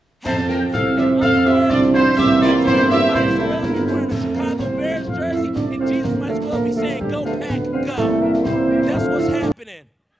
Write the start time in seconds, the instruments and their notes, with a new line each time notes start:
0.24 tuba F2, trombone section F3 C4, euphonium F4, woodwind section C5, trumpet section A5, concert bass drum, snare, crash
0.37 snare
0.49 french horn section F3 C4 F4, woodwind section A#4, trumpet section G5, snare
0.73 tuba C2, euphonium C4, woodwind section A4, trumpet section F5, concert bass drum, snare
0.97 french horn section F3 C4 F4, woodwind section G4, trumpet section E5, snare
1.21 tuba F2, woodwind section A4, trumpet section F5, concert bass drum, snare
1.34 snare
1.45 french horn section F3 C4 F4, woodwind section G4, trumpet section E5, snare
1.70 tuba C2, euphonium D4, woodwind section F4, trumpet section D5, concert bass drum, snare
1.82 snare
1.94 french horn section F3 C4 F4, woodwind section E4, trumpet section C5, snare
2.17 tuba C2, trombone section E3 A#3, euphonium C4, woodwind section G4, trumpet section E5, concert bass drum, snare, crash
2.31 snare
2.42 french horn section G3 A#3 E4, woodwind section F4, trumpet section D5, snare
2.65 tuba G1, woodwind section E4, trumpet section C5, concert bass drum, snare
2.90 french horn section G3 A#3 E4, woodwind section G4, trumpet section E5, snare
3.14 tuba C2, woodwind section E4, trumpet section C5, concert bass drum, snare
3.27 snare
3.38 french horn section G3 A#3 E4, euphonium A3, trumpet section A4, snare
3.62 tuba G1, euphonium A#3, trumpet section A#4, concert bass drum, snare
3.75 snare
3.87 french horn section G3 A#3 E4, euphonium C4, trumpet section C5, snare
4.11 tuba F2, trombone section F3 A3, euphonium A3, trumpet section A4, concert bass drum, snare, crash
4.35 french horn section F3 A3 F4, euphonium A#3, woodwind section A4 F5, trumpet section A#4
4.47 snare
4.59 tuba C2, euphonium C4, trumpet section C5, concert bass drum, snare
4.83 french horn section F3 A3 F4, woodwind section A4 F5
4.95 snare
5.07 tuba F2, euphonium F4, trumpet section F5, concert bass drum
5.31 french horn section F3 A3 F4, euphonium E4, woodwind section A4 F5, trumpet section E5, snare
5.55 tuba C2, euphonium D4, trumpet section D5, concert bass drum, snare
5.80 french horn section F3 A3 F4, euphonium C4, woodwind section A4 F5, trumpet section C5
5.92 snare
6.03 tuba D2, trombone section F3 A#3, euphonium A#3, trumpet section A#4, concert bass drum, snare
6.28 french horn section F3 A#3 F4, euphonium A3, trumpet section A4, woodwind section A#4 F5
6.41 snare
6.52 tuba D2, euphonium A#3, trumpet section A#4, concert bass drum, snare
6.76 french horn section F3 A#3 F4, euphonium A3, trumpet section A4, woodwind section A#4 F5
6.89 snare
7.00 tuba D2, euphonium G3, trombone section B3, trumpet section G4, concert bass drum
7.25 french horn section G3 B3 F4, euphonium A3, trumpet section A4, woodwind section B4 F5, snare
7.48 tuba D2, euphonium B3, trumpet section B4, concert bass drum, snare
7.72 french horn section G3 B3 F4, euphonium C4, woodwind section B4 F5, trumpet section C5
7.86 snare
7.97 tuba C2, trombone section E3 A#3, french horn section G3 A#3 E4, euphonium A3, trumpet section A4, concert bass drum, snare, crash
8.21 euphonium A#3, trumpet section A#4, woodwind section A#4 E5
8.34 snare
8.44 tuba C2, trombone section E3 A#3, french horn section G3 A#3 E4, euphonium C4, trumpet section C5, concert bass drum, snare
8.70 woodwind section A#4 E5
8.82 snare
8.92 tuba D2, trombone section F3 A3, french horn section F3 A3 F4, euphonium F4, trumpet section F5, concert bass drum
9.17 euphonium E4, woodwind section A4 F5, trumpet section E5, snare
9.41 tuba D2, trombone section F3 A3, french horn section F3 A3 F4, euphonium D4, trumpet section D5, concert bass drum, snare